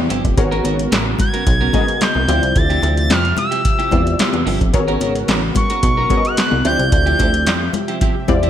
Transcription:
Already playing: analog synth pad C3 F3 G4 E5
0.10 analog synth bass G1, clean electric guitar F3 C4 E4 G4, closed hi-hat
0.24 analog synth bass F1, muted clean electric guitar stroke, kick, closed hi-hat
0.37 analog synth bass G#1, analog synth pad C#3 B3 F#4 A#4, analog polysynth B3 F#4 G#4 A#4 C#5, muted clean electric guitar stroke, kick, closed hi-hat
0.51 clean electric guitar B3 C#4 F#4 A#4, closed hi-hat
0.64 analog synth bass G#1, clean electric guitar B3 C#4 F#4 A#4, closed hi-hat, muted conga
0.79 muted clean electric guitar stroke, closed hi-hat
0.91 analog synth bass A1, clean electric guitar B3 C#4 F#4 A#4, snare, clap, closed hi-hat, high conga
1.06 muted clean electric guitar stroke
1.19 analog synth lead G#6, muted clean electric guitar stroke, kick, closed hi-hat, muted conga, low conga
1.34 clean electric guitar B3 C#4 F#4 A#4, closed hi-hat
1.46 analog synth bass B1, muted clean electric guitar stroke, kick, closed hi-hat, muted conga
1.61 clean electric guitar B3 C#4 F#4 A#4
1.73 analog polysynth A#3 F#4 G#4 A#4 D#5, clean electric guitar B3 C#4 F#4 A#4, kick, closed hi-hat, muted conga, low conga
1.80 analog polysynth B3
1.88 muted clean electric guitar stroke, closed hi-hat
2.01 analog synth lead G6, snare, clap, closed hi-hat, high conga
2.15 analog synth bass C2, muted clean electric guitar stroke, high conga
2.28 analog synth bass D2, analog synth pad C3 F3 G4 E5, clean electric guitar F3 C4 E4 G4, analog polysynth C4 E4 F4 G4 D5, closed hi-hat
2.43 analog synth bass C2, muted clean electric guitar stroke, closed hi-hat
2.55 analog synth bass D2, analog synth lead A6, muted clean electric guitar stroke, kick, closed hi-hat
2.70 clean electric guitar F3 C4 E4 G4, closed hi-hat
2.82 analog synth bass D2, clean electric guitar F3 C4 E4 G4, closed hi-hat, muted conga
2.97 analog synth lead A6, muted clean electric guitar stroke, closed hi-hat
3.10 analog synth bass F2, clean electric guitar F3 C4 E4 G4, analog synth lead F6, snare, clap, closed hi-hat, high conga
3.24 muted clean electric guitar stroke, closed hi-hat
3.37 analog synth lead E6, muted clean electric guitar stroke, closed hi-hat, muted conga, low conga
3.51 clean electric guitar F3 C4 E4 G4, closed hi-hat
3.64 muted clean electric guitar stroke, kick, closed hi-hat
3.79 clean electric guitar F3 C4 E4 G4, closed hi-hat
3.91 analog synth bass E2, clean electric guitar F3 C4 E4 G4, analog polysynth C4 E4 F4 G4 D5, kick, closed hi-hat, muted conga, low conga
4.06 muted clean electric guitar stroke, closed hi-hat
4.19 snare, clap, closed hi-hat, high conga
4.33 analog synth bass E2, muted clean electric guitar stroke, closed hi-hat, high conga
4.46 analog synth bass G1, clean electric guitar F3 C4 E4 G4, open hi-hat
4.61 analog synth bass F1, muted clean electric guitar stroke, kick, closed hi-hat, high conga
4.73 analog synth bass G#1, analog synth pad C#3 B3 F#4 A#4, analog polysynth B3 F#4 G#4 A#4 C#5, muted clean electric guitar stroke, kick, closed hi-hat
4.88 clean electric guitar B3 C#4 F#4 A#4, closed hi-hat
5.01 analog synth bass G#1, clean electric guitar B3 C#4 F#4 A#4, closed hi-hat, muted conga
5.15 muted clean electric guitar stroke, closed hi-hat
5.28 analog synth bass A1, clean electric guitar B3 C#4 F#4 A#4, snare, clap, closed hi-hat, high conga
5.43 muted clean electric guitar stroke
5.55 analog synth lead C#6, muted clean electric guitar stroke, kick, closed hi-hat, muted conga, low conga
5.70 clean electric guitar B3 C#4 F#4 A#4, closed hi-hat
5.83 analog synth bass B1, muted clean electric guitar stroke, kick, closed hi-hat, muted conga
5.97 clean electric guitar B3 C#4 F#4 A#4
6.10 clean electric guitar B3 C#4 F#4 A#4, analog polysynth B3 F#4 G#4 A#4 C#5, kick, closed hi-hat, muted conga, low conga
6.17 analog polysynth D#5
6.25 analog synth lead F#6, muted clean electric guitar stroke, closed hi-hat
6.37 snare, clap, closed hi-hat, high conga
6.51 analog synth bass C2, muted clean electric guitar stroke, high conga
6.65 analog synth bass D2, analog synth pad C3 F3 G4 E5, clean electric guitar F3 C4 E4 G4, analog polysynth C4 E4 F4 G4 D5, analog synth lead G6, closed hi-hat
6.79 analog synth bass C2, muted clean electric guitar stroke, closed hi-hat
6.92 analog synth bass D2, analog synth lead G6, muted clean electric guitar stroke, kick, closed hi-hat
7.06 clean electric guitar F3 C4 E4 G4, closed hi-hat
7.19 analog synth bass D2, clean electric guitar F3 C4 E4 G4, kick, closed hi-hat, muted conga
7.33 muted clean electric guitar stroke, closed hi-hat
7.46 analog synth bass F2, clean electric guitar F3 C4 E4 G4, snare, clap, closed hi-hat, high conga
7.61 muted clean electric guitar stroke
7.73 muted clean electric guitar stroke, closed hi-hat, muted conga, low conga
7.88 clean electric guitar F3 C4 E4 G4, closed hi-hat
8.01 clean electric guitar F3 C4 E4 G4, kick, closed hi-hat, muted conga
8.16 muted clean electric guitar stroke
8.28 analog synth bass E2, analog polysynth C4 E4 F4 G4 D5, muted clean electric guitar stroke, kick, closed hi-hat, muted conga, low conga
8.43 clean electric guitar F3 C4 E4 G4, closed hi-hat

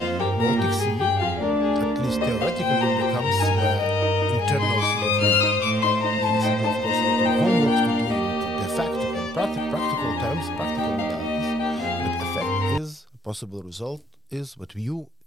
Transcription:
Already playing: violin C5
0.00 cello F2, viola F4
0.19 cello G2, viola G4, violin A#4 G5
0.39 cello A#2, viola A#4, violin A#5
0.59 cello G2, viola G4, violin G5
0.79 cello G#2, violin G#4 G#5, viola G#4
0.99 cello G2, viola G4, violin G5
1.19 cello F2, viola F4, violin F5
1.39 cello D2, viola D4, violin A#4 D5
1.61 violin G#4
1.82 violin A#4
2.01 cello D#2, violin C5
2.21 viola G4, violin D#5
2.41 viola G4, violin F5
2.60 cello A#2, violin G5
2.81 viola G4, violin A#5
3.01 viola G4, violin G5
3.20 cello G2, violin A#4 A#5
3.40 viola D#4, violin G#5
3.59 viola D#4, violin G5
3.79 cello G2, violin A#4 D#5
4.01 viola D#4
4.21 viola D#4
4.40 cello G#2, violin G#4 G#5
4.61 viola D#4, violin C6
4.80 viola D#4, violin D6
5.00 cello G#2, violin C5 D#6
5.21 viola D#4, violin F6
5.41 viola D#4, violin D#6
5.62 cello A2, violin D6
5.82 viola D#4, violin C6
6.01 viola D#4, violin A#5
6.22 cello A2, violin A5
6.42 viola D#4, violin G5
6.64 viola D#4, violin A5
6.84 cello A#2, viola D#4, violin A#5
7.25 violin G5
7.46 viola D4, violin A#4 F5
7.68 violin G5
7.89 violin F5
8.10 cello D#2, violin G4 D#5, viola G4
8.74 violin A#4
8.95 violin C5
9.15 violin D5
9.36 cello D#2, viola D#4, violin G4 D#5
9.57 viola D#4, violin G4 G5
9.76 viola D#4, violin G4 C6
9.97 cello F2, viola D4, violin G#4 A#5
10.17 viola D4, violin G#4 G#5
10.37 viola D4, violin G#4 A#5
10.47 violin G#5
10.57 cello D#2, viola D#4, violin G4 A#5
10.78 viola D#4, violin G4 G5
10.98 viola D#4, violin G4 F5
11.19 cello D#2, viola D#4, violin G4 D#5
11.40 viola D#4, violin G4
11.59 viola D#4, violin G4 G5
11.79 cello F2, viola C4, violin G#4 F5
12.00 viola C4, violin G#4 G#5
12.20 viola C4, violin G#4 D6
12.40 cello G2, viola C4, violin A#4 C6
12.60 viola C4, violin A#4 A#5

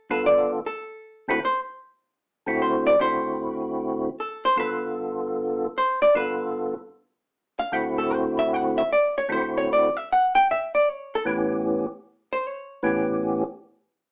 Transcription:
0.10 tonewheel organ G2 D3 B3 F4 A4, hollow-body jazz guitar B4
0.26 hollow-body jazz guitar D5
0.66 hollow-body jazz guitar A4
1.28 tonewheel organ D2 D3 C4 E4 F#4, hollow-body jazz guitar B4
1.45 hollow-body jazz guitar C5
2.46 tonewheel organ D2 D3 C4 E4 F#4
2.62 hollow-body jazz guitar C5
2.87 hollow-body jazz guitar D5
2.99 tonewheel organ D2 D3 C4 E4 F#4, hollow-body jazz guitar C5
4.20 hollow-body jazz guitar A4
4.45 hollow-body jazz guitar C5
4.56 tonewheel organ G2 D3 B3 F4 A4, hollow-body jazz guitar B4
5.78 hollow-body jazz guitar C5
6.02 hollow-body jazz guitar D5
6.14 tonewheel organ G2 D3 B3 F4 A4, hollow-body jazz guitar B4
7.59 hollow-body jazz guitar F5
7.72 tonewheel organ D2 D3 C4 E4 F#4, hollow-body jazz guitar F#5
7.98 hollow-body jazz guitar A4
8.14 hollow-body jazz guitar C5
8.39 hollow-body jazz guitar E5
8.54 hollow-body jazz guitar F#5
8.78 hollow-body jazz guitar E5
8.93 hollow-body jazz guitar D5
9.18 hollow-body jazz guitar C#5
9.28 tonewheel organ D2 D3 C4 E4 F#4
9.32 hollow-body jazz guitar C5
9.58 hollow-body jazz guitar C#5
9.73 hollow-body jazz guitar D5
9.97 hollow-body jazz guitar E5
10.12 hollow-body jazz guitar F#5
10.35 hollow-body jazz guitar G5
10.51 hollow-body jazz guitar E5
10.75 hollow-body jazz guitar D5
10.90 hollow-body jazz guitar C#5
11.15 hollow-body jazz guitar A4
11.25 tonewheel organ A2 E3 B3 C#4 G4
12.33 hollow-body jazz guitar C5
12.48 hollow-body jazz guitar C#5
12.83 tonewheel organ A2 E3 B3 C#4 G4

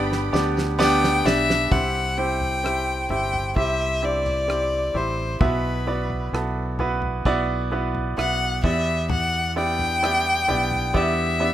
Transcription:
Already playing: fingered electric bass G1, nylon-string guitar G2 G3 B3 D4, grand piano G2 B3 D4 G4 B4 D5, violin G5, violin section B5
0.12 snare
0.32 fingered electric bass D2, grand piano B3 D4 G4 D5, nylon-string guitar G4, snare, tambourine
0.57 snare, tambourine
0.79 grand piano B3 D4 G4 D5, nylon-string guitar D4, violin G5, snare, tambourine
1.04 snare
1.25 fingered electric bass B1, grand piano B3 D4 G4 D5, violin E5, snare, tambourine
1.50 snare
1.71 fingered electric bass C2, grand piano C3 C4 E4 G4 E5, nylon-string guitar C3 G4, violin F#5, kick, floor tom
2.17 grand piano C4 E4 G4 C5, nylon-string guitar E4, violin G5
2.41 floor tom
2.64 nylon-string guitar G3, grand piano C4 E4 G4 E5, cross-stick
3.09 fingered electric bass G1, grand piano C4 E4 G4 E5, nylon-string guitar E4, violin G5, floor tom
3.33 floor tom
3.56 fingered electric bass C2, nylon-string guitar G3, grand piano C4 E4 G4 E5, violin E5, kick, floor tom
4.02 grand piano C4 E4 G4 E5, nylon-string guitar D4, violin D5
4.26 nylon-string guitar E4, floor tom
4.48 nylon-string guitar G3, grand piano C4 E4 G4 E5, cross-stick
4.94 fingered electric bass A1, grand piano C4 E4 G4 E5, nylon-string guitar E4, violin C5, floor tom
5.40 fingered electric bass B1, grand piano B2 B3 E4 F#4 E5, nylon-string guitar B2 F#4, violin B4, kick, floor tom
5.87 grand piano B3 E4 F#4 D5, nylon-string guitar E4
6.10 floor tom
6.33 fingered electric bass B1, grand piano B3 E4 F#4 A4, nylon-string guitar B3, cross-stick
6.79 grand piano B3 E4 F#4 B4, nylon-string guitar E4, floor tom
7.02 floor tom
7.25 fingered electric bass B1, grand piano B3 E4 F#4 D5, nylon-string guitar B3, kick, floor tom
7.72 grand piano B3 E4 F#4 B4, nylon-string guitar E4
7.95 floor tom
8.17 fingered electric bass B1, grand piano B3 E4 F#4 E5, nylon-string guitar B3, violin F#5, cross-stick
8.64 fingered electric bass E2, nylon-string guitar E2, grand piano E3 B3 E4 G4 D5, violin E5, kick, floor tom
9.10 nylon-string guitar E2 E4, violin F#5, floor tom
9.56 grand piano B3 E4 G4 D5, nylon-string guitar C4, violin G5
9.79 nylon-string guitar D4, floor tom
10.03 nylon-string guitar G3, grand piano B3 E4 G4 D5, cross-stick
10.48 fingered electric bass B1, grand piano B3 E4 G4 D5, nylon-string guitar D4, floor tom
10.71 floor tom
10.94 fingered electric bass E2, nylon-string guitar G3, grand piano B3 E4 G4 D5, violin E5, kick
11.40 grand piano B3 E4 G4 D5, nylon-string guitar D4

